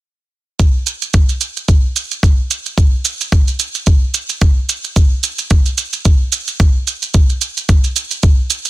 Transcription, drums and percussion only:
0.59 kick, shaker
0.87 shaker
1.02 shaker
1.14 kick, shaker
1.29 shaker
1.41 shaker
1.57 shaker
1.68 kick, shaker
1.96 shaker
2.11 shaker
2.23 kick, shaker
2.51 shaker
2.66 shaker
2.78 kick, shaker
3.05 shaker
3.21 shaker
3.32 kick, shaker
3.48 shaker
3.59 shaker
3.75 shaker
3.87 kick, shaker
4.14 shaker
4.29 shaker
4.41 kick, shaker
4.69 shaker
4.84 shaker
4.96 kick, shaker
5.23 shaker
5.38 shaker
5.50 kick, shaker
5.66 shaker
5.78 shaker
5.93 shaker
6.05 kick, shaker
6.32 shaker
6.48 shaker
6.60 kick, shaker
6.87 shaker
7.02 shaker
7.14 kick, shaker
7.30 shaker
7.41 shaker
7.57 shaker
7.69 kick, shaker
7.84 shaker
7.96 shaker
8.11 shaker
8.23 kick, shaker
8.50 shaker
8.65 shaker

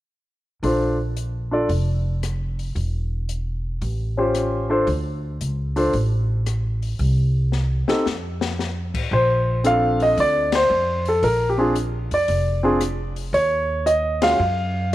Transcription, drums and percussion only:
0.63 open hi-hat
1.17 closed hi-hat
1.69 open hi-hat
2.23 cross-stick, closed hi-hat
2.59 open hi-hat
2.76 open hi-hat
3.29 closed hi-hat
3.82 open hi-hat
4.35 cross-stick, closed hi-hat
4.87 open hi-hat
5.41 closed hi-hat
5.76 open hi-hat
5.93 open hi-hat
6.46 cross-stick, closed hi-hat
6.82 open hi-hat
6.99 open hi-hat
7.52 snare
7.88 snare
8.06 snare
8.41 snare
8.59 snare
8.94 kick, crash
9.64 closed hi-hat
10.00 open hi-hat
10.18 open hi-hat
10.52 snare, ride
11.05 open hi-hat
11.23 open hi-hat
11.75 closed hi-hat
12.11 open hi-hat
12.28 open hi-hat
12.81 cross-stick, closed hi-hat
13.16 open hi-hat
13.34 open hi-hat
13.87 closed hi-hat
14.22 snare, ride

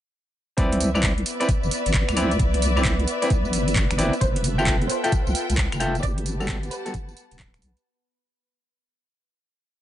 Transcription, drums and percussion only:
0.58 kick, closed hi-hat, tambourine
0.72 closed hi-hat
0.80 open hi-hat, tambourine
0.95 tambourine, claves
1.03 kick, clap, tambourine
1.18 closed hi-hat
1.26 open hi-hat, tambourine
1.41 closed hi-hat, tambourine
1.49 kick, closed hi-hat, tambourine
1.63 tambourine
1.71 open hi-hat, tambourine
1.86 closed hi-hat, tambourine
1.94 kick, clap, tambourine
2.09 finger snap, closed hi-hat, tambourine, claves
2.17 open hi-hat, tambourine, claves
2.31 closed hi-hat, tambourine
2.39 kick, closed hi-hat, tambourine
2.54 closed hi-hat
2.62 open hi-hat, tambourine
2.77 tambourine, claves
2.85 kick, clap, tambourine
3.00 closed hi-hat
3.08 open hi-hat, tambourine
3.22 closed hi-hat, tambourine
3.30 kick, closed hi-hat, tambourine
3.45 tambourine
3.53 open hi-hat, tambourine
3.68 closed hi-hat, tambourine
3.76 kick, clap, tambourine
3.91 finger snap, closed hi-hat, tambourine
3.99 open hi-hat, tambourine
4.13 closed hi-hat, tambourine
4.21 kick, closed hi-hat, tambourine
4.36 closed hi-hat
4.44 open hi-hat, tambourine
4.59 tambourine, claves
4.67 kick, clap, tambourine
4.82 closed hi-hat
4.90 open hi-hat, tambourine
5.04 closed hi-hat, tambourine
5.12 kick, closed hi-hat, tambourine
5.27 tambourine
5.35 open hi-hat, tambourine
5.50 closed hi-hat, tambourine
5.58 kick, clap, tambourine
5.72 finger snap, closed hi-hat, tambourine, claves
5.80 open hi-hat, tambourine, claves
5.95 closed hi-hat, tambourine
6.03 kick, closed hi-hat, tambourine
6.18 closed hi-hat
6.26 open hi-hat, tambourine
6.41 tambourine, claves
6.49 kick, clap, tambourine
6.63 closed hi-hat, tambourine
6.71 open hi-hat, tambourine
6.86 closed hi-hat, tambourine
6.94 kick, closed hi-hat, tambourine
7.09 tambourine
7.17 open hi-hat, tambourine
7.31 closed hi-hat, tambourine
7.39 kick, clap, tambourine
7.54 finger snap, closed hi-hat, tambourine
7.62 open hi-hat, tambourine
7.77 closed hi-hat, tambourine

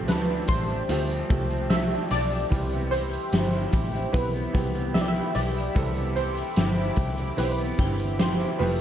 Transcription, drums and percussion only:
0.08 snare, closed hi-hat
0.48 kick, closed hi-hat
0.69 closed hi-hat
0.89 closed hi-hat
1.10 closed hi-hat
1.30 kick, closed hi-hat
1.50 closed hi-hat
1.70 snare, closed hi-hat
1.91 closed hi-hat
2.11 snare, closed hi-hat
2.32 closed hi-hat
2.52 kick, closed hi-hat
2.72 closed hi-hat
2.93 closed hi-hat
3.13 closed hi-hat
3.33 snare, closed hi-hat
3.53 closed hi-hat
3.73 kick, closed hi-hat
3.94 closed hi-hat
4.14 kick, closed hi-hat
4.35 closed hi-hat
4.55 kick, closed hi-hat
4.75 closed hi-hat
4.95 snare, closed hi-hat
5.15 closed hi-hat
5.35 closed hi-hat
5.57 closed hi-hat
5.76 kick, closed hi-hat
5.96 closed hi-hat
6.16 closed hi-hat
6.37 closed hi-hat
6.56 snare, closed hi-hat
6.77 closed hi-hat
6.96 kick, closed hi-hat
7.18 closed hi-hat
7.38 closed hi-hat
7.58 closed hi-hat
7.79 kick, closed hi-hat
8.00 closed hi-hat
8.19 snare, closed hi-hat
8.39 closed hi-hat
8.59 open hi-hat

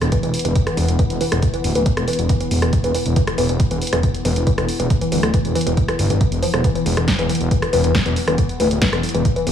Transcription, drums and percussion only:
0.01 cross-stick, closed hi-hat
0.12 kick, closed hi-hat
0.23 closed hi-hat
0.34 open hi-hat
0.39 closed hi-hat
0.45 closed hi-hat
0.56 kick, closed hi-hat
0.67 cross-stick, closed hi-hat
0.77 open hi-hat
0.89 closed hi-hat
0.99 kick, closed hi-hat
1.10 closed hi-hat
1.21 open hi-hat
1.32 cross-stick, closed hi-hat
1.42 kick, closed hi-hat
1.54 closed hi-hat
1.64 open hi-hat
1.75 closed hi-hat
1.86 kick, closed hi-hat
1.97 cross-stick, closed hi-hat
2.08 open hi-hat
2.13 closed hi-hat
2.19 closed hi-hat
2.29 kick, closed hi-hat
2.41 closed hi-hat
2.51 open hi-hat
2.62 cross-stick, closed hi-hat
2.73 kick, closed hi-hat
2.84 closed hi-hat
2.95 open hi-hat
3.06 closed hi-hat
3.16 kick, closed hi-hat
3.27 cross-stick, closed hi-hat
3.38 open hi-hat
3.49 closed hi-hat
3.60 kick, closed hi-hat
3.71 closed hi-hat
3.82 open hi-hat
3.87 closed hi-hat
3.93 cross-stick, closed hi-hat
4.03 kick, closed hi-hat
4.14 closed hi-hat
4.25 open hi-hat
4.36 closed hi-hat
4.47 kick, closed hi-hat
4.58 cross-stick, closed hi-hat
4.69 open hi-hat
4.80 closed hi-hat
4.90 kick, closed hi-hat
5.01 closed hi-hat
5.12 open hi-hat
5.23 cross-stick, closed hi-hat
5.34 kick, closed hi-hat
5.45 closed hi-hat
5.55 open hi-hat
5.61 closed hi-hat
5.67 closed hi-hat
5.77 kick, closed hi-hat
5.88 cross-stick, closed hi-hat
5.99 open hi-hat
6.10 closed hi-hat
6.21 kick, closed hi-hat
6.32 closed hi-hat
6.43 open hi-hat
6.54 cross-stick, closed hi-hat
6.64 kick, closed hi-hat
6.75 closed hi-hat
6.86 open hi-hat
6.97 cross-stick, closed hi-hat
7.08 kick, snare, closed hi-hat
7.19 closed hi-hat
7.29 open hi-hat
7.35 closed hi-hat
7.41 closed hi-hat
7.51 kick, closed hi-hat
7.62 cross-stick, closed hi-hat
7.73 open hi-hat
7.84 closed hi-hat
7.95 kick, snare, closed hi-hat
8.06 closed hi-hat
8.16 open hi-hat
8.28 cross-stick, closed hi-hat
8.38 kick, closed hi-hat
8.49 closed hi-hat
8.60 open hi-hat
8.71 closed hi-hat
8.82 kick, snare, closed hi-hat
8.93 cross-stick, closed hi-hat
9.03 open hi-hat
9.09 closed hi-hat
9.15 closed hi-hat
9.25 kick, closed hi-hat
9.36 closed hi-hat
9.47 open hi-hat

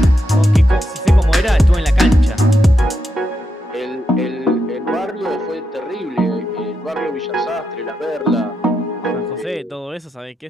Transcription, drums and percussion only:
0.03 kick, closed hi-hat
0.18 open hi-hat
0.29 open hi-hat
0.44 closed hi-hat
0.55 kick, closed hi-hat
0.82 open hi-hat
0.96 closed hi-hat
1.08 kick, closed hi-hat
1.22 closed hi-hat
1.34 clap, open hi-hat
1.48 closed hi-hat
1.60 kick, closed hi-hat
1.74 closed hi-hat
1.86 open hi-hat
2.00 clap, closed hi-hat
2.12 kick, closed hi-hat
2.26 open hi-hat
2.38 open hi-hat
2.52 closed hi-hat
2.64 kick, closed hi-hat
2.78 closed hi-hat
2.90 open hi-hat
3.05 closed hi-hat

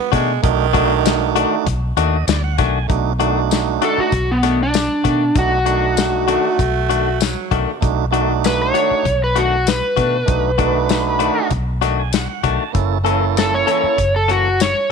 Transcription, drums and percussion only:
0.13 kick, snare, closed hi-hat
0.44 kick, closed hi-hat
0.74 kick, closed hi-hat
1.06 snare, closed hi-hat, tambourine
1.36 closed hi-hat
1.67 kick, closed hi-hat
1.97 closed hi-hat
2.28 snare, closed hi-hat, tambourine
2.58 kick, snare, closed hi-hat
2.90 kick, closed hi-hat
3.20 closed hi-hat
3.51 snare, closed hi-hat, tambourine
3.82 closed hi-hat
4.12 kick, closed hi-hat
4.43 snare, closed hi-hat
4.74 snare, closed hi-hat, tambourine
5.05 kick, closed hi-hat
5.36 kick, closed hi-hat
5.66 closed hi-hat
5.97 snare, closed hi-hat, tambourine
6.28 closed hi-hat
6.59 kick, closed hi-hat
6.90 closed hi-hat
7.21 snare, closed hi-hat, tambourine
7.51 kick, closed hi-hat
7.82 kick, closed hi-hat
8.14 closed hi-hat
8.44 snare, closed hi-hat, tambourine
8.75 closed hi-hat
9.05 kick, closed hi-hat
9.36 closed hi-hat
9.67 snare, closed hi-hat, tambourine
9.97 kick, closed hi-hat
10.28 kick, closed hi-hat
10.59 kick, closed hi-hat
10.89 snare, closed hi-hat, tambourine
11.20 closed hi-hat
11.51 kick, closed hi-hat
11.82 snare, closed hi-hat
12.13 snare, closed hi-hat, tambourine
12.44 kick, closed hi-hat
12.75 kick, closed hi-hat
13.06 closed hi-hat
13.37 snare, closed hi-hat, tambourine
13.68 closed hi-hat
13.98 kick, closed hi-hat
14.29 closed hi-hat
14.60 snare, closed hi-hat, tambourine

